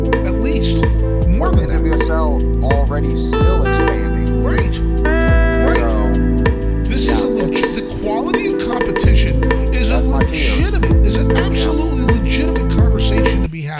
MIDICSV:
0, 0, Header, 1, 6, 480
1, 0, Start_track
1, 0, Tempo, 468750
1, 1574, Time_signature, 4, 2, 24, 8
1, 13782, End_track
2, 0, Start_track
2, 0, Title_t, "Synth keys"
2, 0, Program_c, 0, 88
2, 0, Control_c, 0, 64, 127
2, 0, Note_on_c, 0, 64, 78
2, 0, Note_on_c, 0, 69, 70
2, 0, Note_on_c, 0, 72, 83
2, 28, Note_off_c, 0, 64, 0
2, 28, Note_on_c, 0, 64, 72
2, 49, Note_off_c, 0, 69, 0
2, 49, Note_on_c, 0, 69, 67
2, 69, Note_off_c, 0, 72, 0
2, 69, Note_on_c, 0, 72, 80
2, 967, Note_off_c, 0, 64, 0
2, 967, Note_on_c, 0, 64, 88
2, 1010, Note_off_c, 0, 69, 0
2, 1010, Note_on_c, 0, 69, 78
2, 1051, Note_off_c, 0, 72, 0
2, 1051, Note_on_c, 0, 72, 92
2, 1532, Note_off_c, 0, 64, 0
2, 1550, Note_on_c, 0, 64, 77
2, 1553, Note_off_c, 0, 69, 0
2, 1572, Note_on_c, 0, 67, 70
2, 1574, Note_off_c, 0, 72, 0
2, 1589, Control_c, 0, 64, 0
2, 1590, Note_on_c, 0, 71, 84
2, 1790, Control_c, 0, 64, 127
2, 1922, Note_off_c, 0, 64, 0
2, 1933, Note_off_c, 0, 67, 0
2, 1942, Note_off_c, 0, 71, 0
2, 1950, Note_on_c, 0, 64, 74
2, 1971, Note_on_c, 0, 67, 64
2, 1993, Note_on_c, 0, 71, 77
2, 2001, Note_off_c, 0, 64, 0
2, 2012, Note_off_c, 0, 67, 0
2, 2023, Note_off_c, 0, 71, 0
2, 3474, Note_on_c, 0, 64, 79
2, 3493, Note_on_c, 0, 67, 73
2, 3515, Note_on_c, 0, 71, 88
2, 3844, Note_off_c, 0, 64, 0
2, 3854, Note_off_c, 0, 67, 0
2, 3864, Note_off_c, 0, 71, 0
2, 3873, Note_on_c, 0, 64, 75
2, 3895, Note_on_c, 0, 67, 69
2, 3914, Note_on_c, 0, 71, 78
2, 3923, Note_off_c, 0, 64, 0
2, 3933, Note_off_c, 0, 67, 0
2, 3943, Note_off_c, 0, 71, 0
2, 5395, Note_on_c, 0, 64, 78
2, 5414, Note_on_c, 0, 67, 73
2, 5433, Note_on_c, 0, 71, 88
2, 5764, Note_off_c, 0, 64, 0
2, 5774, Note_off_c, 0, 67, 0
2, 5784, Note_off_c, 0, 71, 0
2, 5788, Note_on_c, 0, 64, 74
2, 5810, Note_on_c, 0, 67, 68
2, 5830, Note_on_c, 0, 71, 83
2, 5840, Note_off_c, 0, 64, 0
2, 5851, Note_off_c, 0, 67, 0
2, 5861, Note_off_c, 0, 71, 0
2, 7312, Note_on_c, 0, 64, 80
2, 7331, Note_on_c, 0, 67, 74
2, 7352, Note_on_c, 0, 71, 88
2, 7683, Note_off_c, 0, 64, 0
2, 7693, Note_off_c, 0, 67, 0
2, 7703, Note_off_c, 0, 71, 0
2, 7713, Note_on_c, 0, 64, 75
2, 7733, Note_on_c, 0, 67, 68
2, 7754, Note_on_c, 0, 71, 81
2, 7763, Note_off_c, 0, 64, 0
2, 7772, Note_off_c, 0, 67, 0
2, 7783, Note_off_c, 0, 71, 0
2, 8652, Note_on_c, 0, 64, 87
2, 8694, Note_on_c, 0, 67, 82
2, 8735, Note_on_c, 0, 71, 100
2, 9214, Note_off_c, 0, 64, 0
2, 9236, Note_off_c, 0, 67, 0
2, 9238, Note_on_c, 0, 64, 81
2, 9256, Note_off_c, 0, 71, 0
2, 9258, Note_on_c, 0, 69, 74
2, 9267, Control_c, 0, 64, 0
2, 9280, Note_on_c, 0, 72, 89
2, 9419, Control_c, 0, 64, 127
2, 9606, Note_off_c, 0, 64, 0
2, 9616, Note_off_c, 0, 69, 0
2, 9627, Note_off_c, 0, 72, 0
2, 9637, Note_on_c, 0, 64, 77
2, 9657, Note_on_c, 0, 69, 67
2, 9678, Note_on_c, 0, 72, 83
2, 9685, Note_off_c, 0, 64, 0
2, 9695, Note_off_c, 0, 69, 0
2, 9705, Note_off_c, 0, 72, 0
2, 11155, Note_on_c, 0, 64, 82
2, 11175, Note_on_c, 0, 69, 74
2, 11196, Note_on_c, 0, 72, 87
2, 11524, Note_off_c, 0, 64, 0
2, 11535, Note_off_c, 0, 69, 0
2, 11545, Note_off_c, 0, 72, 0
2, 11551, Note_on_c, 0, 64, 75
2, 11571, Note_on_c, 0, 69, 68
2, 11593, Note_on_c, 0, 72, 85
2, 11602, Note_off_c, 0, 64, 0
2, 11612, Note_off_c, 0, 69, 0
2, 11623, Note_off_c, 0, 72, 0
2, 13074, Note_on_c, 0, 64, 81
2, 13095, Note_on_c, 0, 69, 76
2, 13116, Note_on_c, 0, 72, 90
2, 13444, Note_off_c, 0, 64, 0
2, 13454, Note_off_c, 0, 69, 0
2, 13465, Note_off_c, 0, 72, 0
2, 13475, Note_on_c, 0, 64, 79
2, 13494, Note_on_c, 0, 69, 72
2, 13514, Note_on_c, 0, 72, 85
2, 13524, Note_off_c, 0, 64, 0
2, 13533, Note_off_c, 0, 69, 0
2, 13543, Note_off_c, 0, 72, 0
2, 13782, End_track
3, 0, Start_track
3, 0, Title_t, "Alto saxophone"
3, 0, Program_c, 1, 65
3, 3412, Note_on_c, 1, 69, 92
3, 3660, Note_off_c, 1, 69, 0
3, 3736, Note_on_c, 1, 67, 86
3, 3991, Note_off_c, 1, 67, 0
3, 5171, Note_on_c, 1, 64, 91
3, 5860, Note_off_c, 1, 64, 0
3, 13782, End_track
4, 0, Start_track
4, 0, Title_t, "Analog synth pad"
4, 0, Program_c, 2, 89
4, 0, Note_on_c, 2, 60, 77
4, 0, Note_on_c, 2, 64, 72
4, 0, Note_on_c, 2, 69, 85
4, 1533, Note_off_c, 2, 60, 0
4, 1534, Note_off_c, 2, 69, 0
4, 1570, Note_on_c, 2, 59, 77
4, 1571, Note_on_c, 2, 67, 85
4, 5374, Note_off_c, 2, 64, 0
4, 5410, Note_on_c, 2, 62, 72
4, 9211, Note_off_c, 2, 59, 0
4, 9211, Note_off_c, 2, 67, 0
4, 9214, Note_off_c, 2, 62, 0
4, 9253, Note_on_c, 2, 60, 80
4, 9253, Note_on_c, 2, 64, 72
4, 9256, Note_on_c, 2, 69, 89
4, 13782, Note_off_c, 2, 60, 0
4, 13782, Note_off_c, 2, 64, 0
4, 13782, Note_off_c, 2, 69, 0
4, 13782, End_track
5, 0, Start_track
5, 0, Title_t, "Detuned saw bass"
5, 0, Program_c, 3, 39
5, 0, Note_on_c, 3, 33, 88
5, 1557, Note_off_c, 3, 33, 0
5, 1569, Note_on_c, 3, 33, 90
5, 7332, Note_off_c, 3, 33, 0
5, 9252, Note_on_c, 3, 33, 88
5, 13782, Note_off_c, 3, 33, 0
5, 13782, End_track
6, 0, Start_track
6, 0, Title_t, "Drums"
6, 50, Note_on_c, 9, 82, 54
6, 130, Note_on_c, 9, 37, 101
6, 152, Note_off_c, 9, 82, 0
6, 233, Note_off_c, 9, 37, 0
6, 530, Note_on_c, 9, 82, 54
6, 632, Note_off_c, 9, 82, 0
6, 769, Note_on_c, 9, 82, 29
6, 849, Note_on_c, 9, 36, 105
6, 851, Note_on_c, 9, 37, 104
6, 872, Note_off_c, 9, 82, 0
6, 952, Note_off_c, 9, 36, 0
6, 953, Note_off_c, 9, 37, 0
6, 1009, Note_on_c, 9, 82, 53
6, 1111, Note_off_c, 9, 82, 0
6, 1247, Note_on_c, 9, 36, 61
6, 1250, Note_on_c, 9, 82, 42
6, 1349, Note_off_c, 9, 36, 0
6, 1353, Note_off_c, 9, 82, 0
6, 1490, Note_on_c, 9, 82, 53
6, 1569, Note_on_c, 9, 36, 113
6, 1592, Note_off_c, 9, 82, 0
6, 1671, Note_off_c, 9, 36, 0
6, 1815, Note_on_c, 9, 82, 28
6, 1917, Note_off_c, 9, 82, 0
6, 1973, Note_on_c, 9, 37, 48
6, 1973, Note_on_c, 9, 82, 51
6, 2053, Note_off_c, 9, 37, 0
6, 2053, Note_on_c, 9, 37, 99
6, 2076, Note_off_c, 9, 82, 0
6, 2155, Note_off_c, 9, 37, 0
6, 2452, Note_on_c, 9, 82, 50
6, 2555, Note_off_c, 9, 82, 0
6, 2693, Note_on_c, 9, 82, 28
6, 2770, Note_on_c, 9, 36, 99
6, 2771, Note_on_c, 9, 37, 99
6, 2795, Note_off_c, 9, 82, 0
6, 2872, Note_off_c, 9, 36, 0
6, 2873, Note_off_c, 9, 37, 0
6, 2930, Note_on_c, 9, 82, 52
6, 3033, Note_off_c, 9, 82, 0
6, 3171, Note_on_c, 9, 82, 41
6, 3273, Note_off_c, 9, 82, 0
6, 3409, Note_on_c, 9, 37, 59
6, 3409, Note_on_c, 9, 82, 51
6, 3490, Note_on_c, 9, 36, 111
6, 3512, Note_off_c, 9, 37, 0
6, 3512, Note_off_c, 9, 82, 0
6, 3593, Note_off_c, 9, 36, 0
6, 3731, Note_on_c, 9, 82, 28
6, 3833, Note_off_c, 9, 82, 0
6, 3887, Note_on_c, 9, 37, 50
6, 3887, Note_on_c, 9, 82, 52
6, 3969, Note_off_c, 9, 37, 0
6, 3969, Note_on_c, 9, 37, 93
6, 3990, Note_off_c, 9, 82, 0
6, 4072, Note_off_c, 9, 37, 0
6, 4369, Note_on_c, 9, 82, 51
6, 4471, Note_off_c, 9, 82, 0
6, 4609, Note_on_c, 9, 82, 28
6, 4690, Note_on_c, 9, 36, 99
6, 4692, Note_on_c, 9, 37, 96
6, 4712, Note_off_c, 9, 82, 0
6, 4792, Note_off_c, 9, 36, 0
6, 4795, Note_off_c, 9, 37, 0
6, 4850, Note_on_c, 9, 82, 51
6, 4952, Note_off_c, 9, 82, 0
6, 5089, Note_on_c, 9, 82, 43
6, 5174, Note_on_c, 9, 37, 50
6, 5192, Note_off_c, 9, 82, 0
6, 5277, Note_off_c, 9, 37, 0
6, 5333, Note_on_c, 9, 82, 49
6, 5409, Note_on_c, 9, 36, 108
6, 5435, Note_off_c, 9, 82, 0
6, 5512, Note_off_c, 9, 36, 0
6, 5655, Note_on_c, 9, 82, 29
6, 5758, Note_off_c, 9, 82, 0
6, 5811, Note_on_c, 9, 37, 51
6, 5811, Note_on_c, 9, 82, 55
6, 5891, Note_off_c, 9, 37, 0
6, 5891, Note_on_c, 9, 37, 94
6, 5914, Note_off_c, 9, 82, 0
6, 5994, Note_off_c, 9, 37, 0
6, 6290, Note_on_c, 9, 82, 53
6, 6392, Note_off_c, 9, 82, 0
6, 6532, Note_on_c, 9, 82, 29
6, 6610, Note_on_c, 9, 36, 98
6, 6613, Note_on_c, 9, 37, 98
6, 6634, Note_off_c, 9, 82, 0
6, 6712, Note_off_c, 9, 36, 0
6, 6715, Note_off_c, 9, 37, 0
6, 6773, Note_on_c, 9, 82, 53
6, 6875, Note_off_c, 9, 82, 0
6, 7014, Note_on_c, 9, 82, 42
6, 7117, Note_off_c, 9, 82, 0
6, 7256, Note_on_c, 9, 37, 66
6, 7256, Note_on_c, 9, 82, 52
6, 7359, Note_off_c, 9, 37, 0
6, 7359, Note_off_c, 9, 82, 0
6, 7580, Note_on_c, 9, 37, 37
6, 7580, Note_on_c, 9, 82, 31
6, 7682, Note_off_c, 9, 37, 0
6, 7682, Note_off_c, 9, 82, 0
6, 7737, Note_on_c, 9, 37, 54
6, 7737, Note_on_c, 9, 82, 57
6, 7817, Note_off_c, 9, 37, 0
6, 7817, Note_on_c, 9, 37, 96
6, 7839, Note_off_c, 9, 82, 0
6, 7919, Note_off_c, 9, 37, 0
6, 8214, Note_on_c, 9, 82, 56
6, 8316, Note_off_c, 9, 82, 0
6, 8457, Note_on_c, 9, 82, 31
6, 8538, Note_on_c, 9, 37, 99
6, 8560, Note_off_c, 9, 82, 0
6, 8641, Note_off_c, 9, 37, 0
6, 8698, Note_on_c, 9, 82, 56
6, 8800, Note_off_c, 9, 82, 0
6, 8939, Note_on_c, 9, 37, 51
6, 8939, Note_on_c, 9, 82, 44
6, 9020, Note_off_c, 9, 37, 0
6, 9020, Note_on_c, 9, 37, 77
6, 9041, Note_off_c, 9, 82, 0
6, 9122, Note_off_c, 9, 37, 0
6, 9177, Note_on_c, 9, 37, 76
6, 9177, Note_on_c, 9, 82, 54
6, 9253, Note_on_c, 9, 36, 121
6, 9279, Note_off_c, 9, 37, 0
6, 9279, Note_off_c, 9, 82, 0
6, 9356, Note_off_c, 9, 36, 0
6, 9499, Note_on_c, 9, 69, 72
6, 9601, Note_off_c, 9, 69, 0
6, 9654, Note_on_c, 9, 37, 55
6, 9654, Note_on_c, 9, 82, 58
6, 9735, Note_off_c, 9, 37, 0
6, 9735, Note_on_c, 9, 37, 102
6, 9756, Note_off_c, 9, 82, 0
6, 9837, Note_off_c, 9, 37, 0
6, 9893, Note_on_c, 9, 82, 32
6, 9974, Note_on_c, 9, 69, 69
6, 9995, Note_off_c, 9, 82, 0
6, 10076, Note_off_c, 9, 69, 0
6, 10134, Note_on_c, 9, 82, 60
6, 10217, Note_off_c, 9, 82, 0
6, 10217, Note_on_c, 9, 82, 32
6, 10319, Note_off_c, 9, 82, 0
6, 10453, Note_on_c, 9, 36, 106
6, 10455, Note_on_c, 9, 37, 106
6, 10455, Note_on_c, 9, 69, 72
6, 10555, Note_off_c, 9, 36, 0
6, 10557, Note_off_c, 9, 37, 0
6, 10557, Note_off_c, 9, 69, 0
6, 10613, Note_on_c, 9, 82, 59
6, 10715, Note_off_c, 9, 82, 0
6, 10850, Note_on_c, 9, 36, 60
6, 10852, Note_on_c, 9, 82, 49
6, 10934, Note_on_c, 9, 69, 72
6, 10952, Note_off_c, 9, 36, 0
6, 10954, Note_off_c, 9, 82, 0
6, 11036, Note_off_c, 9, 69, 0
6, 11090, Note_on_c, 9, 37, 68
6, 11090, Note_on_c, 9, 82, 58
6, 11172, Note_on_c, 9, 36, 122
6, 11193, Note_off_c, 9, 37, 0
6, 11193, Note_off_c, 9, 82, 0
6, 11274, Note_off_c, 9, 36, 0
6, 11416, Note_on_c, 9, 37, 37
6, 11416, Note_on_c, 9, 69, 70
6, 11519, Note_off_c, 9, 37, 0
6, 11519, Note_off_c, 9, 69, 0
6, 11572, Note_on_c, 9, 37, 54
6, 11572, Note_on_c, 9, 82, 58
6, 11654, Note_off_c, 9, 37, 0
6, 11654, Note_on_c, 9, 37, 104
6, 11674, Note_off_c, 9, 82, 0
6, 11756, Note_off_c, 9, 37, 0
6, 11814, Note_on_c, 9, 82, 33
6, 11897, Note_on_c, 9, 69, 70
6, 11916, Note_off_c, 9, 82, 0
6, 11999, Note_off_c, 9, 69, 0
6, 12054, Note_on_c, 9, 82, 60
6, 12138, Note_off_c, 9, 82, 0
6, 12138, Note_on_c, 9, 82, 33
6, 12240, Note_off_c, 9, 82, 0
6, 12372, Note_on_c, 9, 36, 110
6, 12378, Note_on_c, 9, 37, 110
6, 12378, Note_on_c, 9, 69, 69
6, 12474, Note_off_c, 9, 36, 0
6, 12481, Note_off_c, 9, 37, 0
6, 12481, Note_off_c, 9, 69, 0
6, 12534, Note_on_c, 9, 82, 60
6, 12636, Note_off_c, 9, 82, 0
6, 12773, Note_on_c, 9, 82, 47
6, 12858, Note_on_c, 9, 37, 55
6, 12858, Note_on_c, 9, 69, 72
6, 12875, Note_off_c, 9, 82, 0
6, 12960, Note_off_c, 9, 37, 0
6, 12960, Note_off_c, 9, 69, 0
6, 13014, Note_on_c, 9, 82, 58
6, 13091, Note_on_c, 9, 36, 123
6, 13116, Note_off_c, 9, 82, 0
6, 13194, Note_off_c, 9, 36, 0
6, 13335, Note_on_c, 9, 69, 68
6, 13438, Note_off_c, 9, 69, 0
6, 13494, Note_on_c, 9, 37, 51
6, 13494, Note_on_c, 9, 82, 56
6, 13578, Note_off_c, 9, 37, 0
6, 13578, Note_on_c, 9, 37, 111
6, 13596, Note_off_c, 9, 82, 0
6, 13680, Note_off_c, 9, 37, 0
6, 13736, Note_on_c, 9, 82, 33
6, 13782, Note_off_c, 9, 82, 0
6, 13782, End_track
0, 0, End_of_file